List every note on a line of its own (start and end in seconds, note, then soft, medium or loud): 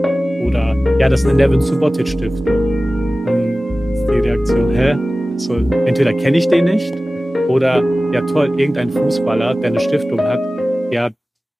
0.00 0.34 F3 medium
0.00 0.32 C4 medium
0.00 0.32 C#4 medium
0.00 0.33 D#4 medium
0.00 0.33 G#4 medium
0.04 0.87 C#5 loud
0.45 1.62 C2 loud
0.86 1.27 A#4 loud
1.23 2.04 F3 medium
1.23 2.04 C4 medium
1.23 2.05 C#4 medium
1.23 2.05 D#4 medium
1.23 2.02 G#4 medium
1.28 2.06 A#4 medium
2.07 2.40 F#1 medium
2.46 3.14 G#1 loud
2.46 3.55 F#3 medium
2.46 3.56 A#3 medium
2.46 3.56 C4 medium
2.46 3.57 D#4 medium
2.46 3.57 G#4 medium
2.46 3.30 A#4 medium
3.27 4.11 C5 loud
3.69 4.86 G#1 loud
4.08 4.50 G#4 medium
4.48 5.28 F#3 medium
4.48 5.29 A#3 medium
4.48 5.29 C4 medium
4.48 5.30 D#4 medium
4.48 5.26 A#4 medium
4.52 5.30 F#4 medium
5.57 5.69 C2 loud
5.70 6.80 F3 medium
5.70 6.80 C4 medium
5.70 6.81 C#4 medium
5.70 6.81 D#4 medium
5.70 6.82 G#4 medium
5.70 6.55 C5 loud
6.53 7.36 C#5 loud
7.35 7.44 A#4 medium
7.72 8.52 F3 medium
7.72 8.53 C4 medium
7.72 8.54 C#4 medium
7.72 8.54 D#4 medium
7.72 8.52 G#4 loud
7.76 8.55 G#4 medium
8.93 10.04 F#3 medium
8.93 10.04 A#3 medium
8.93 10.05 C4 medium
8.93 10.05 D#4 medium
8.93 9.73 C5 medium
8.97 10.06 G#4 medium
9.77 10.14 C#5 medium
10.18 10.55 D#5 loud
10.58 10.93 C5 medium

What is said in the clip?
Oder ja, das ist eine Nevin Subotic Stiftung. Dann ist die Reaktion, hä? So, entweder kenne ich den nicht mhm. oder ja toll, irgendein Fußballer, der eine Stiftung hat, ja.